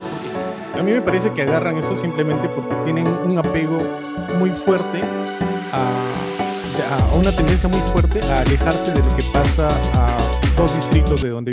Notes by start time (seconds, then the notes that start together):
Already playing: E4 F#4 A4 E5 F#5 A5 C#6, downlifter
0.35 F#3 C#4 E4 F#4 A4 C#5
0.74 F#3 C#4 E4 F#4 A4 C#5
1.09 B2 B3 D4 F#4 A4 B4 C#5 C#6
1.17 B4
1.47 B2 D4 F#4 A4 B4 C#5
1.77 A5
1.82 B2 D4 F#4 A4 B4 C#5
2.32 B2 D4 F#4 A4 B4 C#5
2.70 B2 D4 F#4 A4 B4 C#5
2.81 shaker
3.05 D3 D4 F#4 A4 C#5 D5 F#5, tambourine, riser
3.09 A4
3.30 tambourine
3.44 D3 D4 F#4 A4 C#5 D5, tambourine, high conga
3.54 tambourine
3.69 tambourine
3.79 D3 D4 F#4 A4 C#5 D5, tambourine
3.83 F#5
3.94 tambourine
4.04 tambourine
4.17 tambourine, high conga
4.28 D3 D4 F#4 A4 C#5 D5, tambourine
4.42 tambourine
4.53 tambourine, shaker
4.67 G3 D4 F#4 G4 B4 D5, tambourine
4.77 G4 B5, tambourine
4.92 tambourine
5.02 G3 D4 F#4 G4 B4 D5, tambourine
5.07 G4
5.19 B4
5.26 tambourine, shaker
5.41 G3 D4 F#4 G4 B4 D5, tambourine, high conga
5.51 tambourine
5.65 tambourine
5.76 G3 D4 F#4 G4 B4 D5, tambourine, shaker
5.90 tambourine
6.01 tambourine
6.14 tambourine, high conga
6.25 tambourine, shaker
6.39 G3 D4 F#4 G4 B4 F#5, tambourine
6.49 tambourine
6.64 cross-stick, tambourine, high conga
6.74 D4 F#4 G4 B4 D5, tambourine
6.88 tambourine
6.99 F#1 F#3 C#4 E4 F#4 A4 C#5 F#5 E6 A6, kick, closed hi-hat, tambourine, crash, sub drop, shaker
7.13 closed hi-hat, high conga, shaker
7.23 A4, open hi-hat, tambourine
7.38 F#1 F#3 C#4 E4 F#4 A4 C#5, closed hi-hat, shaker
7.48 kick, snare, closed hi-hat, tambourine, shaker
7.62 closed hi-hat, tambourine, shaker
7.73 F#1 F#3 C#4 E4 F#4 A4 B4, snare, open hi-hat, tambourine, shaker
7.86 closed hi-hat, tambourine, high conga, shaker
7.97 kick, closed hi-hat, tambourine, shaker
8.11 cross-stick, closed hi-hat, tambourine, shaker
8.22 F#1 F#3 C#4 E4 F#4 A4 C#5, open hi-hat, tambourine, shaker
8.35 snare, closed hi-hat, tambourine, shaker
8.46 kick, snare, closed hi-hat, tambourine, shaker
8.61 C#2 F#3 C#4 E4 F#4 A4 C#5, cross-stick, closed hi-hat, tambourine, shaker
8.71 snare, open hi-hat, tambourine, shaker
8.85 closed hi-hat, tambourine, shaker
8.96 B1 B2 D4 F#4 A4 B4 C#5 A5 B5 C#6, kick, closed hi-hat, tambourine, shaker
9.10 closed hi-hat, high conga, shaker
9.16 A5, tambourine
9.20 open hi-hat, shaker
9.26 B4
9.34 B1 B2 D4 F#4 A4 B4 C#5, closed hi-hat, tambourine, shaker
9.44 kick, snare, closed hi-hat, tambourine, shaker
9.58 closed hi-hat, tambourine, shaker
9.69 B1 B2 D4 F#4 A4 B4 C#5, open hi-hat, tambourine, shaker
9.83 closed hi-hat, tambourine, high conga, shaker
9.94 kick, closed hi-hat, tambourine, shaker
10.08 cross-stick, snare, closed hi-hat, tambourine, shaker
10.18 B1 B2 D4 F#4 A4 B4 C#5, open hi-hat, tambourine, shaker
10.32 closed hi-hat, tambourine, shaker
10.43 kick, snare, closed hi-hat, tambourine, shaker
10.57 F#1 B2 D4 F#4 A4 B4 C#5, cross-stick, closed hi-hat, tambourine, shaker
10.67 open hi-hat, tambourine, shaker
10.82 closed hi-hat, tambourine, shaker
10.92 D2 D3 D4 F#4 A4 C#5 D5 F#6, kick, closed hi-hat, tambourine, shaker
11.06 A4, closed hi-hat, high conga, shaker
11.17 open hi-hat, tambourine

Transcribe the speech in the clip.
¿Por qué? A mí me parece que agarran eso simplemente porque tienen un apego muy fuerte a, una tendencia muy fuerte a alejarse de lo que pasa a dos distritos de donde